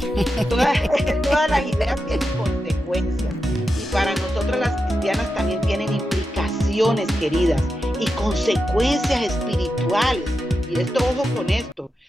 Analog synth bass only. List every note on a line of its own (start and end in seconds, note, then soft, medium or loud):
0.14 0.25 B1 loud
0.26 0.37 B1 loud
0.38 0.49 B2 loud
0.51 0.61 B1 loud
0.75 0.85 B1 loud
1.00 1.10 B1 medium
1.12 1.22 B1 medium
1.24 1.34 B1 loud
1.48 1.59 A1 medium
1.73 1.83 B1 loud
1.85 1.95 B1 loud
2.09 2.20 B1 loud
2.21 2.32 B1 loud
2.34 2.44 B2 loud
2.46 2.56 B1 loud
2.70 2.81 B1 loud
2.95 3.05 B1 loud
3.07 3.17 B1 loud
3.19 3.29 B1 loud
3.43 3.54 B1 loud
3.68 3.78 C#2 loud
3.92 4.03 C#2 loud
4.29 4.39 C#2 medium
4.41 4.51 C#2 loud
4.78 4.88 C#2 loud
4.90 5.00 C#2 loud
5.14 5.25 B1 loud
5.38 5.49 C#2 loud
5.63 5.73 C#2 loud
5.87 5.98 C#3 loud
6.12 6.22 C#2 loud
6.36 6.47 C#2 loud
6.60 6.71 C#2 loud
6.85 6.95 C#3 loud
7.09 7.20 C#2 loud
7.34 7.65 B1 loud
7.82 7.93 B1 loud
8.19 8.29 B1 loud
8.31 8.42 B1 loud
8.68 8.78 B1 loud
8.80 8.90 B1 loud
9.05 9.15 B1 loud
9.29 9.39 A1 medium
9.53 9.64 B1 loud
9.78 9.88 B2 loud
10.02 10.12 B1 medium
10.26 10.37 B1 loud
10.51 10.61 B1 loud
10.75 10.86 B2 loud
11.00 11.10 B1 loud
11.24 11.34 B2 loud
11.48 11.59 C#2 loud